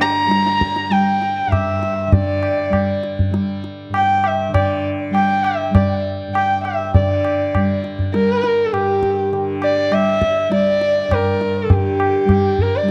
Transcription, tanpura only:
0.00 1.47 G2 medium
0.00 2.07 D3 medium
0.00 0.27 G3 medium
0.27 0.89 G3 medium
0.89 2.69 G3 medium
1.47 3.89 G2 medium
2.07 4.49 D3 medium
2.69 3.30 G3 medium
3.30 5.11 G3 medium
3.89 6.27 G2 medium
4.49 6.94 D3 medium
5.11 5.70 G3 medium
5.70 7.54 G3 medium
6.28 8.72 G2 soft
6.95 9.32 D3 soft
7.54 8.14 G3 medium
8.14 9.91 G3 medium
8.73 11.08 G2 medium
9.32 11.66 D3 medium
9.91 10.49 G3 soft
10.49 12.25 G3 medium
11.08 12.91 G2 soft
11.66 12.91 D3 medium
12.25 12.82 G3 medium
12.82 12.91 G3 medium

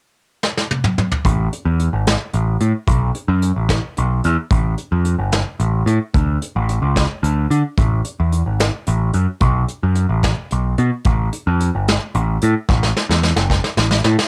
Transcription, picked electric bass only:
1.25 1.47 A1 loud
1.65 1.88 E2 medium
1.93 2.15 G#1 medium
2.34 2.56 A1 medium
2.61 2.72 A2 medium
2.88 3.10 B1 medium
3.28 3.51 F#2 medium
3.56 3.78 A1 medium
3.98 4.20 B1 medium
4.25 4.36 E2 medium
4.51 4.74 A1 loud
4.92 5.14 F2 medium
5.19 5.41 G1 medium
5.60 5.82 A1 medium
5.86 5.98 A2 medium
6.14 6.37 D2 loud
6.56 6.78 A1 medium
6.82 7.05 C#2 medium
7.23 7.46 D2 medium
7.50 7.62 D3 medium
7.78 8.01 A1 medium
8.20 8.42 E2 medium
8.46 8.69 G#1 medium
8.88 9.10 A1 medium
9.14 9.25 F#2 medium
9.41 9.64 B1 loud
9.83 10.05 F#2 medium
10.09 10.32 A1 medium
10.52 10.74 B1 medium
10.78 10.89 B2 loud
11.06 11.28 A1 loud
11.47 11.69 F2 medium
11.75 11.97 G1 medium
12.15 12.37 A1 medium
12.43 12.53 A2 medium
12.69 12.91 A1 loud
13.10 13.32 E2 medium
13.36 13.59 F#1 medium
13.77 14.00 A1 medium
14.05 14.16 A2 medium

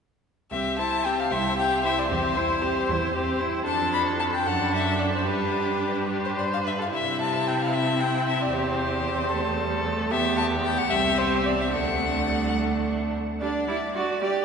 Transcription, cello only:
0.51 1.20 C2 soft
1.32 1.99 C2 soft
2.11 2.77 E2 soft
2.89 3.55 E2 medium
3.67 4.48 F2 soft
4.46 5.29 F#2 soft
5.28 6.73 G2 soft
6.93 8.50 C3 soft
8.55 10.09 E2 soft
10.11 10.89 E2 soft
10.90 11.75 C2 soft
11.74 13.21 D2 soft
13.40 13.66 D4 soft
13.68 13.76 E4 soft
13.94 14.21 F#4 soft
14.22 14.44 G4 soft

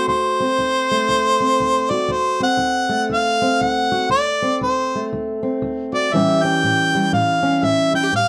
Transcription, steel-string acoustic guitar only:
0.00 0.91 A3 soft
0.00 0.11 C4 medium
0.00 0.43 F#4 medium
0.08 0.55 D2 medium
0.40 1.40 C4 medium
0.59 1.06 D2 medium
0.91 2.89 A3 soft
1.09 1.56 D2 medium
1.40 2.11 C4 medium
1.60 2.07 D2 medium
1.90 2.43 F#4 medium
2.08 2.56 D2 medium
2.40 3.40 C4 medium
2.57 3.05 D2 medium
2.89 4.95 A3 soft
3.10 3.56 D2 medium
3.42 4.09 C4 medium
3.61 4.07 D2 medium
3.92 4.09 F#4 medium
4.09 4.56 D2 medium
4.42 5.42 C4 soft
4.61 5.07 D2 medium
4.95 6.14 A3 soft
5.13 5.58 D2 medium
5.43 6.09 C4 medium
5.62 6.08 D2 medium
5.93 6.09 F#4 medium
6.13 6.58 A2 medium
6.13 8.10 E3 medium
6.13 6.94 G3 medium
6.13 6.44 C#4 medium
6.13 7.93 G4 medium
6.45 7.41 C#4 medium
6.64 7.09 A2 medium
6.95 8.28 G3 medium
7.13 7.58 A2 medium
7.43 8.09 C#4 medium
7.63 8.08 A2 medium
7.94 8.03 E4 medium
8.03 8.12 G4 medium
8.13 8.28 A2 medium

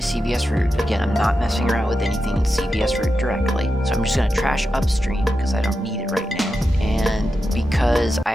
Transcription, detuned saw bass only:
0.00 0.34 D1 medium
0.35 1.63 D2 medium
1.61 2.13 C2 loud
2.14 2.94 D1 medium
3.40 3.94 C2 loud
3.93 5.20 D1 medium
5.19 5.71 C2 loud
6.54 6.61 D1 medium
6.61 7.50 D1 loud
7.51 8.23 D2 medium

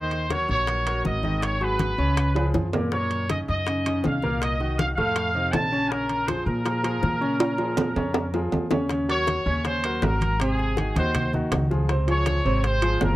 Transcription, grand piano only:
0.00 0.24 D#3 medium
0.00 0.24 D#4 medium
0.00 0.24 D#5 medium
0.30 0.61 F#3 medium
0.30 0.61 F#4 medium
0.30 0.61 A#4 medium
0.68 0.83 F#3 medium
0.68 0.83 F#4 medium
0.68 0.84 A#4 medium
0.86 1.17 F#3 medium
0.86 1.17 F#4 medium
0.86 1.17 A#4 medium
1.24 1.54 D#3 medium
1.24 1.54 D#4 medium
1.24 1.55 D#5 medium
1.61 1.92 F#3 medium
1.61 1.92 F#4 medium
1.61 1.92 G#4 medium
1.98 2.29 C#3 medium
1.98 2.29 C#4 medium
1.98 2.29 C#5 medium
2.35 2.66 F3 medium
2.35 2.66 F4 medium
2.35 2.66 G#4 medium
2.73 2.89 A#2 medium
2.73 2.89 A#3 medium
2.73 2.89 A#4 medium
2.92 3.23 A#2 medium
2.92 3.23 A#3 medium
2.92 3.23 A#4 medium
3.30 3.61 C#3 medium
3.30 3.61 C#4 medium
3.30 3.61 D#4 medium
3.67 3.82 C#3 medium
3.67 3.83 C#4 medium
3.67 3.83 D#4 medium
3.86 4.16 C#3 medium
3.86 4.17 C#4 medium
3.86 4.17 D#4 medium
4.23 4.54 A#2 medium
4.23 4.54 A#3 medium
4.23 4.54 A#4 medium
4.60 4.91 D#3 medium
4.60 4.91 D#4 medium
4.60 4.91 F#4 medium
4.97 5.28 A2 medium
4.97 5.29 A3 medium
4.97 5.29 A4 medium
5.35 5.66 C3 medium
5.35 5.66 C4 medium
5.35 5.66 D#4 medium
5.72 5.87 C#3 medium
5.72 5.88 C#4 medium
5.72 5.88 C#5 medium
5.91 6.21 C#3 medium
5.91 6.22 C#4 medium
5.91 6.22 C#5 medium
6.28 6.59 F3 medium
6.28 6.59 F4 medium
6.28 6.59 G#4 medium
6.65 6.81 F3 medium
6.65 6.81 F4 medium
6.65 6.81 G#4 medium
6.83 7.15 F3 medium
6.83 7.15 F4 medium
6.83 7.15 G#4 medium
7.21 7.52 C#3 medium
7.21 7.52 C#4 medium
7.21 7.52 C#5 medium
7.59 7.90 F3 medium
7.59 7.90 F4 medium
7.59 7.90 G#4 medium
7.96 8.27 C#3 medium
7.96 8.27 C#4 medium
7.96 8.27 C#5 medium
8.34 8.65 F3 medium
8.34 8.65 F4 medium
8.34 8.65 G#4 medium
8.71 8.87 C#3 medium
8.71 8.87 C#4 medium
8.71 8.87 C#5 medium
8.90 9.05 C#3 medium
8.90 9.06 C#4 medium
8.90 9.06 C#5 medium
9.09 9.39 F#3 medium
9.09 9.39 F#4 medium
9.09 9.40 A#4 medium
9.46 9.61 C#3 medium
9.46 9.61 C#4 medium
9.46 9.62 C#5 medium
9.66 9.81 C#3 medium
9.66 9.81 C#4 medium
9.66 9.81 C#5 medium
9.84 9.99 F#3 medium
9.84 10.00 F#4 medium
9.84 10.00 A#4 medium
10.03 10.34 F#3 medium
10.03 10.34 F#4 medium
10.03 10.34 A#4 medium
10.40 10.71 C3 medium
10.40 10.71 C4 medium
10.40 10.71 C5 medium
10.78 10.93 D#3 medium
10.78 10.93 D#4 medium
10.78 10.93 F#4 medium
10.96 11.27 D#3 medium
10.96 11.27 D#4 medium
10.96 11.27 F#4 medium
11.34 11.64 D#3 medium
11.34 11.64 D#4 medium
11.34 11.65 F#4 medium
11.71 11.86 F3 medium
11.71 11.86 F4 medium
11.71 11.86 G#4 medium
11.89 12.05 C3 medium
11.89 12.05 C4 medium
11.89 12.05 C5 medium
12.07 12.38 F3 medium
12.07 12.39 F4 medium
12.07 12.39 G#4 medium
12.45 12.60 C3 medium
12.45 12.61 C4 medium
12.45 12.61 C5 medium
12.63 12.79 C3 medium
12.63 12.79 C4 medium
12.63 12.79 C5 medium
12.82 12.98 F3 medium
12.82 12.98 F4 medium
12.82 12.98 G#4 medium
13.01 13.15 F3 medium
13.01 13.15 F4 medium
13.01 13.15 G#4 medium

